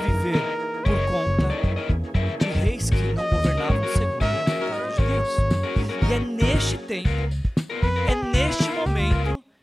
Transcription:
Already playing: tonewheel organ E3 A#3 D#4 G#4, trumpet A#4
0.08 fingered electric bass F#2, kick, closed hi-hat
0.22 closed hi-hat
0.32 overdriven electric guitar E4 A#4 D#5, trumpet A#4, snare
0.49 closed hi-hat
0.60 closed hi-hat
0.74 closed hi-hat
0.85 fingered electric bass F#1, tonewheel organ C#4, overdriven electric guitar E4 A#4 D#5, trumpet C#5, kick, closed hi-hat
1.00 closed hi-hat
1.12 closed hi-hat
1.26 fingered electric bass F#1, closed hi-hat
1.38 fingered electric bass C#2, snare
1.50 overdriven electric guitar E4 A#4 D#5, closed hi-hat
1.63 fingered electric bass F#2, kick, closed hi-hat
1.76 overdriven electric guitar E4 A#4 D#5, closed hi-hat
1.90 fingered electric bass E2, kick, closed hi-hat
2.04 snare, closed hi-hat
2.14 fingered electric bass F#2, overdriven electric guitar E4 A#4 E5, kick, closed hi-hat
2.29 snare, closed hi-hat
2.40 overdriven electric guitar E4 A#4 D#5, snare
2.55 fingered electric bass F#2, closed hi-hat
2.66 kick, closed hi-hat
2.80 fingered electric bass A1, closed hi-hat
2.92 fingered electric bass G#1, tonewheel organ F#3, overdriven electric guitar C#4 F#4 A#4, kick, closed hi-hat, tambourine
3.06 closed hi-hat
3.18 trumpet D#5, closed hi-hat, tambourine
3.32 fingered electric bass D#2, kick, closed hi-hat
3.44 fingered electric bass C#2, snare, tambourine
3.57 overdriven electric guitar C#4 F#4 A#4, closed hi-hat
3.69 fingered electric bass G#2, trumpet C#5, kick, closed hi-hat
3.83 overdriven electric guitar C#4 F#4 A#4, closed hi-hat
3.95 fingered electric bass F#2, kick, closed hi-hat, tambourine
4.10 snare, closed hi-hat
4.20 fingered electric bass G#2, horn section F#3 D#4 A#4, overdriven electric guitar C#4 F#4 C#5, trumpet E5, kick, closed hi-hat, tambourine
4.35 snare, closed hi-hat
4.47 overdriven electric guitar C#4 F#4 A#4, snare, tambourine
4.61 horn section F#3 D#4 A#4, closed hi-hat
4.72 trumpet D#5, closed hi-hat, tambourine
4.87 closed hi-hat
4.98 fingered electric bass G#1, overdriven electric guitar C#4 F#4 A#4, trumpet C#5, kick, closed hi-hat, tambourine
5.13 closed hi-hat
5.25 closed hi-hat, tambourine
5.38 fingered electric bass G#1, kick, closed hi-hat
5.50 fingered electric bass F#2, snare, tambourine
5.63 overdriven electric guitar C#4 F#4 A#4, closed hi-hat
5.76 fingered electric bass G#2, kick, closed hi-hat, tambourine
5.89 overdriven electric guitar C#4 F#4 A#4, closed hi-hat
6.01 fingered electric bass G#1, horn section F#3 D#4 A#4, overdriven electric guitar C#4 F#4 A#4, kick, snare, crash
6.41 fingered electric bass G#1, horn section F#3 D#4 A#4, overdriven electric guitar C#4 F#4 A#4, kick, snare
6.53 fingered electric bass G#1, horn section F#3 D#4 A#4, overdriven electric guitar C#4 F#4 A#4, kick, snare, crash
7.05 fingered electric bass C#2, overdriven electric guitar B3 F4 A#4, kick, crash, tambourine
7.19 closed hi-hat
7.31 closed hi-hat, tambourine
7.45 kick, closed hi-hat
7.57 snare, tambourine
7.70 overdriven electric guitar B3 F4 A#4, closed hi-hat
7.82 fingered electric bass F2, trumpet B4, kick, closed hi-hat, tambourine
7.96 overdriven electric guitar B3 F4 A#4, closed hi-hat
8.08 trumpet G#4, kick, closed hi-hat
8.22 trumpet G4, muted fingered electric bass stroke, snare, closed hi-hat
8.34 fingered electric bass C#2, overdriven electric guitar B3 F4 B4, trumpet F4, kick, closed hi-hat, tambourine
8.47 trumpet E4, closed hi-hat
8.59 overdriven electric guitar B3 F4 A#4, snare, tambourine
8.74 trumpet F4, closed hi-hat
8.85 fingered electric bass C#2, trumpet G4, closed hi-hat, tambourine
8.99 fingered electric bass D2, trumpet F4, closed hi-hat
9.10 fingered electric bass C#2, overdriven electric guitar B3 F4 A#4, kick, closed hi-hat, tambourine
9.25 trumpet G#4, closed hi-hat

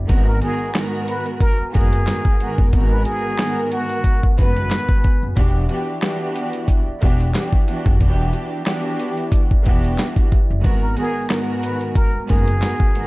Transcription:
0.07 upright bass G#1, string section G#2 D#3 B3 F#4 A#4, analog synth pad B3 F#4 G#5, kick, closed hi-hat
0.28 muted trumpet A#4
0.41 string section G#2 D#3 B3 F#4 A#4, muted trumpet G#4, closed hi-hat
0.75 string section G#2 D#3 B3 F#4 A#4, snare, clap, closed hi-hat
1.08 muted trumpet B4, closed hi-hat
1.26 closed hi-hat
1.41 muted trumpet A#4, kick, closed hi-hat
1.60 muted upright bass stroke
1.72 upright bass F#1, string section G#2 D#3 B3 F#4 A#4, muted trumpet G#4, kick, closed hi-hat
1.93 closed hi-hat
2.06 string section G#2 D#3 B3 F#4 A#4, snare, clap, closed hi-hat
2.25 kick
2.40 string section G#2 D#3 B3 F#4 A#4, closed hi-hat
2.58 upright bass F#1, kick
2.73 upright bass G#1, string section G#2 D#3 B3 F#4 A#4, kick, closed hi-hat
2.91 muted trumpet B4
3.05 muted trumpet G#4, closed hi-hat
3.38 string section G#2 D#3 B3 F#4 A#4, snare, clap, closed hi-hat
3.72 muted trumpet F#4, closed hi-hat
3.89 closed hi-hat
4.04 kick, closed hi-hat
4.23 muted upright bass stroke, kick
4.38 upright bass F#1, string section G#2 D#3 B3 F#4 B4, muted trumpet B4, kick, closed hi-hat
4.56 closed hi-hat
4.71 snare, clap, closed hi-hat
4.89 kick
5.04 kick, closed hi-hat
5.23 upright bass F#1
5.36 upright bass E1, string section E3 B3 D4 F#4 G4, analog synth pad E4 D5 E5, kick, closed hi-hat
5.68 string section E3 B3 D4 F#4 G4, closed hi-hat
6.02 string section E3 B3 D4 F#4 G4, snare, clap, closed hi-hat
6.36 closed hi-hat
6.53 closed hi-hat
6.68 kick, closed hi-hat
6.88 muted upright bass stroke
7.01 upright bass E1, string section E3 B3 D4 F#4 G4, kick, closed hi-hat
7.20 closed hi-hat
7.33 string section E3 B3 D4 F#4 G4, snare, clap, closed hi-hat
7.53 kick
7.68 string section E3 B3 D4 F#4 G4, closed hi-hat
7.86 upright bass F#1, kick
7.99 upright bass E1, string section E3 B3 D4 F#4 G4, kick, closed hi-hat
8.33 closed hi-hat
8.65 string section E3 B3 D4 F#4 G4, snare, clap, closed hi-hat
8.99 closed hi-hat
9.17 closed hi-hat
9.32 kick, closed hi-hat
9.51 muted upright bass stroke, kick
9.64 upright bass E1, string section E3 B3 D4 F#4 G4, kick, closed hi-hat
9.84 closed hi-hat
9.98 snare, clap, closed hi-hat
10.16 kick, closed hi-hat
10.32 kick, closed hi-hat
10.50 upright bass F#1
10.62 upright bass G#1, string section G#2 D#3 B3 F#4 A#4, analog synth pad B3 F#4 G#5, kick, closed hi-hat
10.83 muted trumpet A#4
10.96 string section G#2 D#3 B3 F#4 A#4, muted trumpet G#4, closed hi-hat
11.29 string section G#2 D#3 B3 F#4 A#4, snare, clap, closed hi-hat
11.63 muted trumpet B4, closed hi-hat
11.81 closed hi-hat
11.95 muted trumpet A#4, kick, closed hi-hat
12.15 muted upright bass stroke
12.27 upright bass F#1, string section G#2 D#3 B3 F#4 A#4, muted trumpet G#4, kick, closed hi-hat
12.48 closed hi-hat
12.61 string section G#2 D#3 B3 F#4 A#4, snare, clap, closed hi-hat
12.80 kick
12.94 string section G#2 D#3 B3 F#4 A#4, closed hi-hat

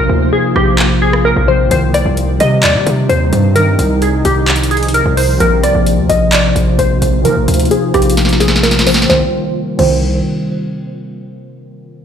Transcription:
Already playing: harp C3 F3 A#3 C4 D#4, ambient pad A#3 F4 C5, synth pluck A#4
0.09 808-style bass D2
0.33 synth pluck G#4
0.56 808-style bass A#1, synth pluck G4, cross-stick
0.79 clap
1.02 synth pluck G#4
1.13 cross-stick
1.25 synth pluck A#4
1.36 808-style bass A#1
1.47 harp C3 F3 A#3 C4, synth pluck C5
1.68 808-style bass C2, harp C3 D#3 G3, ambient pad C3 G3 D#4, synth pluck C5, closed hi-hat
1.73 harp C4
1.94 synth pluck D5, cross-stick, closed hi-hat
2.06 808-style bass C2
2.17 closed hi-hat
2.40 808-style bass C3, synth pluck D#5, closed hi-hat
2.63 808-style bass D#2, synth pluck D5, clap, closed hi-hat
2.75 808-style bass C3
2.87 808-style bass C3, closed hi-hat
3.09 808-style bass D#2, synth pluck C5, closed hi-hat
3.33 808-style bass G2, closed hi-hat
3.53 harp C3 D#3 G3, ambient pad F3, synth pluck A#4, closed hi-hat
3.59 harp D#4
3.79 808-style bass C2, closed hi-hat
4.02 synth pluck G#4, closed hi-hat
4.25 808-style bass C2, synth pluck G4, closed hi-hat
4.48 clap, closed hi-hat
4.56 closed hi-hat
4.63 closed hi-hat
4.71 synth pluck G#4, closed hi-hat
4.77 closed hi-hat
4.83 closed hi-hat
4.88 closed hi-hat
4.94 synth pluck A#4, closed hi-hat
5.06 808-style bass C2
5.17 synth pluck C5, open hi-hat
5.38 808-style bass A#1, harp C3 F3 A#3, ambient pad A#3 F4 C5, synth pluck A#4, closed hi-hat
5.43 harp C4
5.63 808-style bass C2, synth pluck D5, cross-stick, closed hi-hat
5.75 808-style bass A#1
5.86 closed hi-hat
5.98 808-style bass D2
6.09 808-style bass A#1, synth pluck D#5, closed hi-hat
6.33 synth pluck D5, clap, closed hi-hat
6.56 808-style bass A#1, closed hi-hat
6.79 808-style bass A#1, synth pluck C5, closed hi-hat
7.02 808-style bass A#1, closed hi-hat
7.22 harp C3 F3 A#3, 808-style bass F3, synth pluck A#4, closed hi-hat
7.27 harp D#4
7.36 808-style bass A#1
7.48 808-style bass D2, closed hi-hat
7.54 closed hi-hat
7.60 closed hi-hat
7.65 closed hi-hat
7.71 synth pluck G#4, closed hi-hat
7.94 808-style bass A#1, synth pluck G4, cross-stick, closed hi-hat
8.02 closed hi-hat
8.10 closed hi-hat
8.17 snare, closed hi-hat
8.25 snare, closed hi-hat
8.33 snare
8.40 synth pluck G#4, snare, closed hi-hat
8.48 snare
8.56 snare
8.63 synth pluck A#4, snare, closed hi-hat
8.71 snare, closed hi-hat
8.79 snare, closed hi-hat
8.85 harp C3 F3 A#3 C4, synth pluck C5, snare, open hi-hat
8.94 snare
9.02 snare
9.06 808-style bass C2, harp C3 D#3, synth pluck C5, snare
9.11 harp G3 C4
9.77 808-style bass C2, harp C3 D#3 G3 C4, synth pluck C5, crash

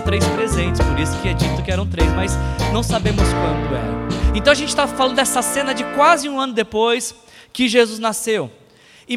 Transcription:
0.05 picked electric bass F2, grand piano F4 D5
0.21 clean electric guitar A#3 D4 A4, grand piano D4 A#4, snare, closed hi-hat, tambourine
0.37 grand piano C4 A4
0.51 picked electric bass D2, grand piano A#3 G4, closed hi-hat
0.66 picked electric bass E1, grand piano A3 F4
0.79 picked electric bass F1, grand piano C4 D#4 F4 A#4, kick, closed hi-hat, tambourine
1.13 snare, closed hi-hat
1.24 picked electric bass A#1
1.39 picked electric bass C2, clean electric guitar C4 D#4 A#4, snare, closed hi-hat, tambourine
1.69 picked electric bass F2, closed hi-hat
1.99 picked electric bass F2, grand piano C4 D#4 F4 A#4, kick, closed hi-hat, tambourine
2.29 picked electric bass C2, closed hi-hat
2.58 picked electric bass A1, clean electric guitar C4 D#4 A#4, snare, tambourine
2.90 snare
3.03 picked electric bass A#1, snare
3.18 picked electric bass A#1, grand piano A#1 A#3 D4 F4 A4, horn section F3 D4 A4, clean electric guitar A#3 D4, kick, crash, tambourine
3.23 clean electric guitar A4
4.10 snare
4.23 kick

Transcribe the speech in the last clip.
três presentes, por isso que é dito que eram três, mas não sabemos quando era. Então a gente está falando dessa cena de quase um ano depois que Jesus nasceu. E